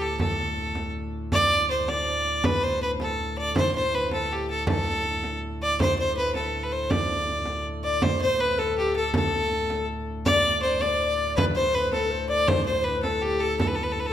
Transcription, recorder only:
7.85 8.02 D5 medium
8.02 8.20 C5 medium
8.21 8.41 C5 medium
8.39 8.60 B4 medium
8.58 8.95 A4 medium
8.96 9.13 A4 medium
9.15 9.85 A4 medium
10.26 10.78 D5 medium
10.81 11.39 D5 medium
11.37 11.57 B4 medium
11.56 11.75 C5 medium
11.74 11.94 B4 medium
11.93 12.12 A4 medium
12.11 12.31 C5 medium
12.30 12.50 D5 medium
12.49 12.67 C5 medium
12.68 12.85 C5 medium
12.87 13.06 B4 medium
13.04 13.41 A4 medium
13.42 13.59 A4 soft
14.08 14.13 A4 medium

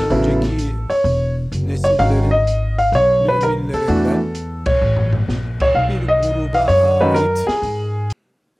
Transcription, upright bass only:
0.10 0.86 A1 medium
0.90 muted upright bass stroke soft
1.04 1.48 E1 medium
1.52 1.96 F#1 medium
1.99 2.89 G#1 medium
2.92 3.68 B1 medium
3.73 3.86 D#2 medium
3.88 4.63 E2 medium
4.66 4.80 B1 medium
4.81 5.25 A1 medium
5.28 5.71 A#1 medium
5.75 6.64 B1 medium
6.69 7.43 F#2 medium
7.48 muted upright bass stroke soft
7.62 8.13 G#2 medium

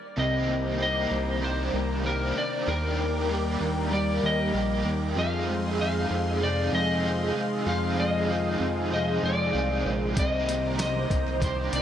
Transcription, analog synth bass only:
0.17 1.07 C2 loud
1.11 1.70 C2 medium
1.74 2.33 C2 loud
2.68 3.57 D#2 loud
3.61 4.20 D#2 medium
4.23 4.53 D#2 loud
4.54 4.84 A#1 medium
4.85 5.15 D#2 medium
5.16 6.06 F2 loud
6.10 6.70 F2 loud
6.73 7.32 F2 loud
7.66 8.56 F2 loud
8.60 9.20 F2 medium
9.23 9.53 F2 loud
9.54 9.84 C2 medium
9.86 10.15 A#1 medium
10.17 11.07 C2 loud
11.10 11.70 C2 loud
11.73 11.81 C2 loud

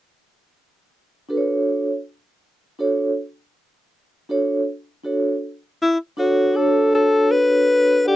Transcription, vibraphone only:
1.29 1.86 D4 medium
1.29 1.86 F#4 medium
1.29 1.86 A4 medium
1.29 1.39 B4 medium
1.37 1.90 C#5 medium
2.79 3.09 D4 medium
2.79 3.09 F#4 medium
2.79 3.09 A4 medium
2.79 3.09 C#5 medium
4.29 4.59 D4 medium
4.29 4.59 F#4 medium
4.29 4.59 A4 medium
4.29 4.60 C#5 medium
5.04 5.34 D4 medium
5.04 5.34 F#4 medium
5.04 5.34 A4 medium
5.04 5.34 C#5 medium
6.17 6.53 D4 medium
6.17 6.53 F#4 medium
6.17 6.54 A4 medium
6.17 6.55 C#5 medium
6.54 6.86 D4 medium
6.54 6.87 F#4 medium
6.54 6.87 A4 medium
6.54 6.87 C#5 medium
6.91 7.99 D4 medium
6.91 7.99 F#4 soft
6.91 8.00 A4 soft
6.91 8.00 C#5 medium
8.04 8.15 D4 medium
8.04 8.15 A4 soft
8.04 8.15 D5 medium
8.04 8.15 F#5 soft

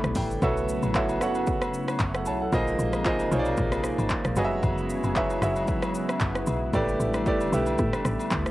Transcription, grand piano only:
0.00 0.44 A3 medium
0.00 0.44 E4 medium
0.00 0.44 G4 medium
0.00 0.44 B4 medium
0.00 0.43 C#5 loud
0.00 0.43 D5 loud
0.00 0.14 B5 medium
0.16 0.41 G5 medium
0.42 0.85 B3 medium
0.42 0.85 F#4 medium
0.42 0.85 A4 medium
0.42 0.86 C#5 medium
0.42 0.86 E5 loud
0.95 1.16 B3 medium
0.95 1.16 F#4 medium
0.95 1.17 A4 medium
0.95 1.17 C#5 medium
0.95 1.17 E5 loud
1.21 2.06 B3 medium
1.21 2.06 F#4 medium
1.21 2.00 A4 medium
1.21 2.00 C#5 medium
1.21 2.01 F#5 loud
2.15 2.26 A4 medium
2.15 2.26 F#5 medium
2.27 2.41 C#5 medium
2.27 2.40 A5 medium
2.41 2.66 A4 medium
2.41 2.66 F#5 medium
2.53 2.96 A#3 medium
2.53 2.96 F4 medium
2.53 2.96 G#4 medium
2.53 2.96 C5 medium
2.53 2.96 D#5 loud
3.05 3.27 A#3 medium
3.05 3.27 F4 medium
3.05 3.27 G#4 medium
3.05 3.27 C5 medium
3.05 3.27 D#5 loud
3.32 4.16 A#3 medium
3.32 4.16 F4 medium
3.32 4.17 G#4 medium
3.32 4.17 C5 medium
3.32 3.39 C#5 medium
3.39 4.20 D5 loud
4.37 5.01 F#3 loud
4.37 5.01 F#4 medium
4.37 5.01 G#4 medium
4.37 5.01 B4 medium
4.37 4.44 D#5 medium
4.44 5.05 E5 loud
5.16 5.37 F#3 medium
5.16 5.37 F#4 medium
5.16 5.38 G#4 medium
5.16 5.38 B4 medium
5.16 5.38 E5 loud
5.42 6.27 F#3 medium
5.42 6.27 F#4 medium
5.42 6.27 G#4 medium
5.42 6.27 B4 medium
5.42 6.27 E5 loud
6.74 7.17 A3 medium
6.74 7.17 E4 medium
6.74 7.17 G4 medium
6.74 7.17 B4 medium
6.74 7.17 D5 loud
7.26 7.48 A3 medium
7.26 7.48 E4 medium
7.26 7.48 G4 medium
7.26 7.48 B4 medium
7.26 7.48 D5 loud
7.53 8.37 A3 medium
7.53 8.37 E4 medium
7.53 8.38 G4 medium
7.53 8.38 B4 medium
7.53 8.38 E5 loud

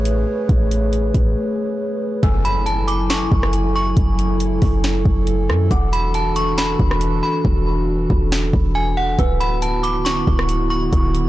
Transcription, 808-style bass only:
0.00 0.26 A1 loud
0.49 1.12 A1 loud
1.14 1.35 A1 loud
2.23 3.28 F#1 loud
3.32 3.94 F#1 loud
3.97 4.59 F#1 loud
4.62 5.04 F#1 loud
5.05 5.51 F#1 loud
5.49 5.70 F#2 loud
5.71 6.76 E1 loud
6.79 7.21 E1 loud
7.45 8.07 E1 loud
8.10 8.52 E1 loud
8.53 9.16 E1 loud
9.19 10.23 D1 loud
10.27 10.90 D1 loud
10.93 11.29 D1 loud

